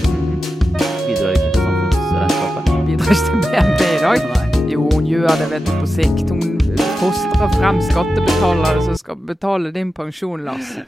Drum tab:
HH |x-x-xxxxx-x-x-x-|x-x-xxxxx-x-x-x-|x-x-xxx-x-x-x-x-|
SD |--o-o-------o---|----o-------o---|----oo------o---|
BD |o--o---oo-o---o-|---o---oo-o-----|o--o---oo-o-----|